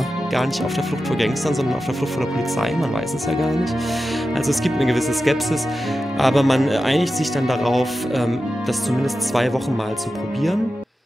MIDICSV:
0, 0, Header, 1, 6, 480
1, 0, Start_track
1, 0, Key_signature, -6, "minor"
1, 0, Tempo, 862069
1, 335, Time_signature, 6, 3, 24, 8
1, 1296, Tempo, 888889
1, 2736, Tempo, 857143
1, 5136, Tempo, 883652
1, 5981, End_track
2, 0, Start_track
2, 0, Title_t, "Marimba"
2, 0, Program_c, 0, 12
2, 216, Note_on_c, 0, 68, 56
2, 288, Note_off_c, 0, 68, 0
2, 337, Note_on_c, 0, 66, 74
2, 408, Note_off_c, 0, 66, 0
2, 579, Note_on_c, 0, 73, 48
2, 649, Note_off_c, 0, 73, 0
2, 701, Note_on_c, 0, 77, 58
2, 770, Note_off_c, 0, 77, 0
2, 815, Note_on_c, 0, 66, 74
2, 886, Note_off_c, 0, 66, 0
2, 935, Note_on_c, 0, 77, 57
2, 1007, Note_off_c, 0, 77, 0
2, 1054, Note_on_c, 0, 70, 54
2, 1126, Note_off_c, 0, 70, 0
2, 1171, Note_on_c, 0, 73, 56
2, 1245, Note_off_c, 0, 73, 0
2, 1293, Note_on_c, 0, 66, 76
2, 1366, Note_off_c, 0, 66, 0
2, 1654, Note_on_c, 0, 73, 55
2, 1727, Note_off_c, 0, 73, 0
2, 1775, Note_on_c, 0, 63, 82
2, 1847, Note_off_c, 0, 63, 0
2, 2018, Note_on_c, 0, 70, 57
2, 2089, Note_off_c, 0, 70, 0
2, 2137, Note_on_c, 0, 75, 64
2, 2210, Note_off_c, 0, 75, 0
2, 2256, Note_on_c, 0, 63, 78
2, 2330, Note_off_c, 0, 63, 0
2, 2381, Note_on_c, 0, 75, 57
2, 2453, Note_off_c, 0, 75, 0
2, 2500, Note_on_c, 0, 66, 54
2, 2571, Note_off_c, 0, 66, 0
2, 2617, Note_on_c, 0, 70, 52
2, 2688, Note_off_c, 0, 70, 0
2, 2737, Note_on_c, 0, 63, 78
2, 2809, Note_off_c, 0, 63, 0
2, 3099, Note_on_c, 0, 70, 55
2, 3169, Note_off_c, 0, 70, 0
2, 3216, Note_on_c, 0, 68, 75
2, 3287, Note_off_c, 0, 68, 0
2, 3455, Note_on_c, 0, 75, 50
2, 3525, Note_off_c, 0, 75, 0
2, 3574, Note_on_c, 0, 78, 55
2, 3645, Note_off_c, 0, 78, 0
2, 3693, Note_on_c, 0, 68, 74
2, 3764, Note_off_c, 0, 68, 0
2, 3813, Note_on_c, 0, 78, 54
2, 3884, Note_off_c, 0, 78, 0
2, 3934, Note_on_c, 0, 71, 46
2, 4005, Note_off_c, 0, 71, 0
2, 4053, Note_on_c, 0, 75, 50
2, 4124, Note_off_c, 0, 75, 0
2, 4173, Note_on_c, 0, 68, 69
2, 4245, Note_off_c, 0, 68, 0
2, 4537, Note_on_c, 0, 75, 51
2, 4608, Note_off_c, 0, 75, 0
2, 4656, Note_on_c, 0, 61, 72
2, 4727, Note_off_c, 0, 61, 0
2, 4897, Note_on_c, 0, 68, 44
2, 4969, Note_off_c, 0, 68, 0
2, 5019, Note_on_c, 0, 71, 48
2, 5090, Note_off_c, 0, 71, 0
2, 5139, Note_on_c, 0, 61, 61
2, 5208, Note_off_c, 0, 61, 0
2, 5258, Note_on_c, 0, 71, 42
2, 5328, Note_off_c, 0, 71, 0
2, 5374, Note_on_c, 0, 65, 40
2, 5444, Note_off_c, 0, 65, 0
2, 5497, Note_on_c, 0, 68, 39
2, 5567, Note_off_c, 0, 68, 0
2, 5614, Note_on_c, 0, 61, 59
2, 5685, Note_off_c, 0, 61, 0
2, 5981, End_track
3, 0, Start_track
3, 0, Title_t, "Violin section"
3, 0, Program_c, 1, 48
3, 0, Note_on_c, 1, 65, 74
3, 334, Note_on_c, 1, 66, 68
3, 338, Note_off_c, 1, 65, 0
3, 574, Note_off_c, 1, 66, 0
3, 575, Note_on_c, 1, 68, 64
3, 810, Note_on_c, 1, 66, 68
3, 814, Note_off_c, 1, 68, 0
3, 1051, Note_off_c, 1, 66, 0
3, 1055, Note_on_c, 1, 70, 80
3, 1775, Note_on_c, 1, 66, 68
3, 1777, Note_off_c, 1, 70, 0
3, 2010, Note_off_c, 1, 66, 0
3, 2019, Note_on_c, 1, 65, 65
3, 2259, Note_off_c, 1, 65, 0
3, 2264, Note_on_c, 1, 63, 65
3, 2498, Note_off_c, 1, 63, 0
3, 2501, Note_on_c, 1, 66, 67
3, 2735, Note_on_c, 1, 70, 66
3, 2736, Note_off_c, 1, 66, 0
3, 2971, Note_on_c, 1, 66, 65
3, 2975, Note_off_c, 1, 70, 0
3, 3211, Note_off_c, 1, 66, 0
3, 3215, Note_on_c, 1, 65, 63
3, 3452, Note_off_c, 1, 65, 0
3, 3454, Note_on_c, 1, 63, 58
3, 3691, Note_off_c, 1, 63, 0
3, 3697, Note_on_c, 1, 66, 67
3, 4655, Note_on_c, 1, 65, 56
3, 4657, Note_off_c, 1, 66, 0
3, 4891, Note_off_c, 1, 65, 0
3, 4896, Note_on_c, 1, 63, 55
3, 5132, Note_on_c, 1, 61, 55
3, 5137, Note_off_c, 1, 63, 0
3, 5369, Note_off_c, 1, 61, 0
3, 5371, Note_on_c, 1, 65, 53
3, 5610, Note_off_c, 1, 65, 0
3, 5614, Note_on_c, 1, 63, 47
3, 5855, Note_off_c, 1, 63, 0
3, 5855, Note_on_c, 1, 61, 46
3, 5981, Note_off_c, 1, 61, 0
3, 5981, End_track
4, 0, Start_track
4, 0, Title_t, "String section"
4, 0, Program_c, 2, 48
4, 0, Note_on_c, 2, 59, 50
4, 0, Note_on_c, 2, 65, 49
4, 0, Note_on_c, 2, 73, 50
4, 333, Note_on_c, 2, 54, 51
4, 336, Note_on_c, 2, 58, 52
4, 337, Note_off_c, 2, 59, 0
4, 338, Note_off_c, 2, 73, 0
4, 338, Note_on_c, 2, 77, 51
4, 341, Note_off_c, 2, 65, 0
4, 1771, Note_on_c, 2, 75, 51
4, 1778, Note_off_c, 2, 77, 0
4, 3210, Note_off_c, 2, 54, 0
4, 3213, Note_off_c, 2, 58, 0
4, 3214, Note_on_c, 2, 56, 51
4, 3217, Note_on_c, 2, 54, 47
4, 4633, Note_off_c, 2, 54, 0
4, 4651, Note_off_c, 2, 75, 0
4, 4654, Note_off_c, 2, 56, 0
4, 4654, Note_on_c, 2, 61, 49
4, 4656, Note_on_c, 2, 73, 43
4, 4657, Note_on_c, 2, 65, 44
4, 5981, Note_off_c, 2, 61, 0
4, 5981, Note_off_c, 2, 65, 0
4, 5981, Note_off_c, 2, 73, 0
4, 5981, End_track
5, 0, Start_track
5, 0, Title_t, "Cello"
5, 0, Program_c, 3, 42
5, 0, Note_on_c, 3, 53, 100
5, 334, Note_on_c, 3, 51, 104
5, 342, Note_off_c, 3, 53, 0
5, 1051, Note_off_c, 3, 51, 0
5, 1054, Note_on_c, 3, 49, 104
5, 1763, Note_off_c, 3, 49, 0
5, 1780, Note_on_c, 3, 58, 108
5, 2498, Note_on_c, 3, 63, 111
5, 2506, Note_off_c, 3, 58, 0
5, 3204, Note_off_c, 3, 63, 0
5, 3208, Note_on_c, 3, 61, 106
5, 3922, Note_on_c, 3, 59, 95
5, 3930, Note_off_c, 3, 61, 0
5, 4649, Note_off_c, 3, 59, 0
5, 4652, Note_on_c, 3, 58, 99
5, 5370, Note_on_c, 3, 56, 72
5, 5378, Note_off_c, 3, 58, 0
5, 5981, Note_off_c, 3, 56, 0
5, 5981, End_track
6, 0, Start_track
6, 0, Title_t, "Grand piano"
6, 0, Program_c, 4, 0
6, 0, Control_c, 4, 64, 127
6, 0, Note_on_c, 4, 44, 62
6, 0, Note_on_c, 4, 56, 45
6, 0, Note_on_c, 4, 65, 49
6, 0, Note_on_c, 4, 73, 47
6, 99, Note_off_c, 4, 56, 0
6, 99, Note_on_c, 4, 56, 50
6, 243, Note_off_c, 4, 73, 0
6, 313, Note_off_c, 4, 44, 0
6, 334, Note_on_c, 4, 42, 63
6, 336, Note_off_c, 4, 56, 0
6, 345, Control_c, 4, 64, 0
6, 351, Note_off_c, 4, 65, 0
6, 419, Control_c, 4, 64, 127
6, 583, Note_on_c, 4, 49, 49
6, 815, Note_on_c, 4, 66, 49
6, 961, Note_off_c, 4, 49, 0
6, 1060, Note_on_c, 4, 49, 49
6, 1198, Note_off_c, 4, 66, 0
6, 1306, Note_on_c, 4, 77, 47
6, 1443, Note_off_c, 4, 49, 0
6, 1540, Note_on_c, 4, 49, 52
6, 1686, Note_off_c, 4, 77, 0
6, 1754, Note_off_c, 4, 42, 0
6, 1778, Note_off_c, 4, 49, 0
6, 1779, Note_on_c, 4, 39, 63
6, 1786, Control_c, 4, 64, 0
6, 1867, Control_c, 4, 64, 127
6, 2020, Note_on_c, 4, 46, 50
6, 2259, Note_on_c, 4, 66, 54
6, 2406, Note_off_c, 4, 46, 0
6, 2497, Note_on_c, 4, 46, 48
6, 2642, Note_off_c, 4, 66, 0
6, 2735, Note_on_c, 4, 75, 51
6, 2878, Note_off_c, 4, 46, 0
6, 2980, Note_on_c, 4, 46, 51
6, 3118, Note_off_c, 4, 75, 0
6, 3192, Note_off_c, 4, 39, 0
6, 3209, Note_on_c, 4, 44, 60
6, 3215, Note_off_c, 4, 46, 0
6, 3223, Control_c, 4, 64, 0
6, 3307, Control_c, 4, 64, 127
6, 3444, Note_on_c, 4, 51, 46
6, 3693, Note_on_c, 4, 66, 47
6, 3830, Note_off_c, 4, 51, 0
6, 3929, Note_on_c, 4, 51, 43
6, 4076, Note_off_c, 4, 66, 0
6, 4173, Note_on_c, 4, 75, 46
6, 4316, Note_off_c, 4, 51, 0
6, 4418, Note_on_c, 4, 51, 46
6, 4558, Note_off_c, 4, 75, 0
6, 4629, Note_off_c, 4, 44, 0
6, 4656, Note_off_c, 4, 51, 0
6, 4657, Note_on_c, 4, 44, 57
6, 4663, Control_c, 4, 64, 0
6, 4765, Control_c, 4, 64, 127
6, 4897, Note_on_c, 4, 56, 41
6, 5138, Note_on_c, 4, 65, 40
6, 5278, Note_off_c, 4, 56, 0
6, 5375, Note_on_c, 4, 56, 38
6, 5515, Note_off_c, 4, 65, 0
6, 5609, Note_on_c, 4, 73, 37
6, 5757, Note_off_c, 4, 56, 0
6, 5856, Note_on_c, 4, 56, 38
6, 5981, Note_off_c, 4, 44, 0
6, 5981, Note_off_c, 4, 56, 0
6, 5981, Note_off_c, 4, 73, 0
6, 5981, End_track
0, 0, End_of_file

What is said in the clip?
auch gar nicht auf der Flucht vor Gangstern, sondern auf der Flucht vor der Polizei. Man weiß es ja gar nicht. Also es gibt eine gewisse Skepsis, aber man einigt sich dann darauf, ähm, das zumindest zwei Wochen mal zu probieren.